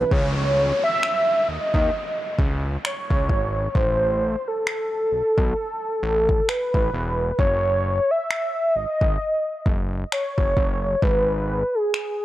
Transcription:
0.00 0.14 B4 medium
0.11 0.72 C#2 loud
0.11 0.83 C#5 loud
0.11 kick loud
0.11 downlifter medium
0.84 1.50 E5 loud
1.03 finger snap loud
1.48 1.59 D#2 soft
1.48 2.39 D#5 loud
1.74 1.90 D#2 medium
1.74 kick medium
2.39 2.77 C#2 loud
2.39 kick medium
2.85 3.77 C#5 loud
2.85 finger snap loud
3.10 3.31 C#2 medium
3.10 kick medium
3.29 3.68 G#1 medium
3.29 kick medium
3.75 4.36 A1 loud
3.75 4.49 C5 medium
3.75 kick loud
4.48 6.50 A4 medium
4.67 finger snap loud
5.12 5.22 B1 soft
5.38 5.54 B1 medium
5.38 kick medium
6.03 6.41 A1 loud
6.29 kick medium
6.49 7.39 B4 loud
6.49 finger snap loud
6.74 6.91 A1 medium
6.74 kick medium
6.94 7.32 E1 loud
7.39 8.00 F#1 loud
7.39 8.12 C#5 loud
7.39 kick loud
8.11 8.77 E5 loud
8.31 finger snap loud
8.76 8.86 G#1 soft
8.76 9.66 D#5 loud
9.01 9.18 G#1 medium
9.01 kick medium
9.66 10.05 F#1 medium
9.66 kick medium
10.12 11.04 C#5 loud
10.12 finger snap loud
10.38 10.54 F#1 medium
10.38 kick medium
10.57 10.95 F#1 medium
10.57 kick medium
11.02 11.63 G#1 loud
11.02 11.76 B4 loud
11.02 kick loud
11.75 12.25 G#4 loud
11.94 finger snap loud

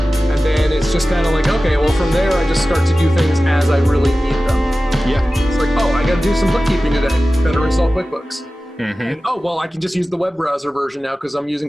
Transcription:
0.00 0.54 G#1 medium
0.00 0.60 F3 medium
0.00 0.13 C4 medium
0.00 0.14 E4 medium
0.00 0.15 F4 medium
0.00 0.54 A4 medium
0.00 0.16 C5 loud
0.00 0.11 D5 loud
0.00 0.54 A5 medium
0.00 4.02 E6 medium
0.13 0.52 C4 medium
0.13 0.53 E4 medium
0.13 0.54 F4 medium
0.13 0.54 C5 medium
0.13 ride medium
0.13 shaker loud
0.37 ride soft
0.37 shaker soft
0.54 2.28 E1 medium
0.54 1.83 E4 medium
0.54 1.82 C#5 medium
0.54 4.02 G5 medium
0.54 kick loud
0.54 ride medium
0.54 shaker soft
0.58 1.84 G4 medium
0.58 5.76 A4 medium
0.58 1.86 A4 loud
0.58 4.03 C#6 medium
0.82 snare medium
1.00 1.90 D4 loud
1.00 ride medium
1.00 shaker medium
1.24 ride soft
1.24 shaker soft
1.44 snare loud
1.44 ride loud
1.44 shaker soft
1.68 kick medium
1.84 2.92 C#4 medium
1.84 2.93 E4 medium
1.84 open hi-hat medium
1.88 3.18 C#4 loud
1.88 2.95 G4 medium
1.88 2.96 B4 loud
1.88 kick loud
1.88 shaker medium
2.12 snare soft
2.12 shaker medium
2.31 2.71 E1 medium
2.31 ride medium
2.31 shaker soft
2.56 snare medium
2.75 4.07 E2 loud
2.75 ride medium
2.75 shaker medium
2.96 3.56 C#4 loud
2.96 3.57 E4 medium
2.96 3.58 G4 medium
2.96 shaker soft
3.01 3.58 C#5 loud
3.18 3.64 C#4 loud
3.18 snare loud
3.18 ride medium
3.18 shaker soft
3.60 4.08 B3 medium
3.60 4.00 C#4 medium
3.60 4.00 E4 medium
3.60 4.01 G4 medium
3.60 ride medium
3.60 shaker loud
3.64 4.02 B4 medium
3.85 kick medium
3.85 shaker soft
4.01 5.29 C4 medium
4.01 5.30 D4 medium
4.05 5.32 D1 loud
4.05 5.38 C4 loud
4.05 5.32 F4 medium
4.05 5.33 A4 medium
4.05 5.78 D5 medium
4.05 5.78 A5 medium
4.05 7.50 D6 loud
4.05 kick loud
4.05 ride medium
4.05 shaker soft
4.30 snare soft
4.48 kick medium
4.48 ride medium
4.48 shaker medium
4.72 ride soft
4.72 shaker soft
4.91 snare loud
4.91 ride medium
4.91 shaker soft
5.16 kick loud
5.32 6.19 E1 medium
5.32 6.40 B3 loud
5.32 6.41 D4 medium
5.32 kick medium
5.32 ride medium
5.32 shaker medium
5.36 6.23 D4 loud
5.36 6.43 E4 medium
5.36 6.44 B4 loud
5.59 ride soft
5.59 shaker soft
5.78 7.51 G#4 medium
5.78 7.51 E5 medium
5.78 7.51 B5 medium
5.78 ride medium
5.78 shaker soft
6.04 snare medium
6.22 6.66 E1 medium
6.22 7.07 E4 loud
6.22 ride medium
6.22 shaker medium
6.46 snare medium
6.46 shaker soft
6.65 7.05 E1 loud
6.65 snare loud
6.65 ride medium
6.65 shaker soft
6.91 snare soft
7.09 7.49 B1 loud
7.09 7.48 B3 medium
7.09 7.49 D4 medium
7.09 7.49 E4 medium
7.09 ride medium
7.09 shaker medium
7.13 7.50 G#4 loud
7.33 ride soft
7.33 shaker soft
7.48 7.86 C4 medium
7.48 7.84 B4 medium
7.53 7.94 A1 loud
7.53 7.94 C4 medium
7.53 7.88 E4 medium
7.53 7.94 A4 medium
7.53 7.94 B4 medium
7.53 7.94 E5 medium
7.53 kick loud
7.53 floor tom loud
7.60 7.90 A4 medium

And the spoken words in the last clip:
And then it's just kind of like, okay, well, from there, I just start to do things as I really need them. Yeah. It's like, oh, I got to do some bookkeeping today. Better install QuickBooks. Mhm. And, oh, well, I can just use the web browser version now because I'm using